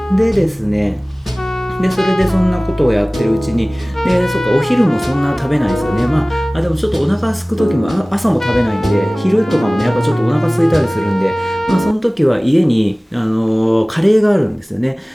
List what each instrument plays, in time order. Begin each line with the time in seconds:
Already playing: upright bass D2, trumpet G#4
0.32 upright bass C#2, brush sweep, snare
1.25 upright bass B1, snare, hi-hat pedal
1.37 trumpet F#4
1.90 snare
1.97 trumpet G#4
2.20 upright bass G#1, brush sweep, snare
2.29 trumpet E4
3.13 upright bass C#2, grand piano B3 D#4 E4 G#4, snare, hi-hat pedal
3.79 snare
3.95 trumpet A#4
4.08 upright bass B1, brush sweep, snare
4.19 trumpet B4
4.63 trumpet G#4
4.87 trumpet F4
5.02 upright bass D#2, snare, hi-hat pedal
5.13 trumpet F#4
5.35 upright bass B1, trumpet A#3
5.57 trumpet D#4
5.66 upright bass G#1, grand piano B3 D#4 F4 A#4, snare
5.82 trumpet F#4
5.97 upright bass C#2, brush sweep, snare
6.08 trumpet F4
6.30 trumpet A#4
6.92 upright bass F2, snare, hi-hat pedal
7.58 grand piano A#3 C#4 F4 G#4
7.88 upright bass F#2, brush sweep, snare
8.41 trumpet B4
8.53 kick
8.68 trumpet A4
8.82 upright bass G#2, grand piano C4 E4 G4 A4, snare, hi-hat pedal
8.91 trumpet A#4
9.15 trumpet C#4
9.37 trumpet F4
9.48 grand piano A#3 C#4 F4 G#4, snare
9.63 trumpet G#4
9.78 upright bass A#2, brush sweep, snare
9.87 trumpet A#4
10.12 trumpet F#4
10.32 trumpet F4
10.58 trumpet G#4
10.73 upright bass F#2, snare, hi-hat pedal
10.84 trumpet A#4
11.68 upright bass E2, grand piano A#3 C#4 E4 G#4, brush sweep, snare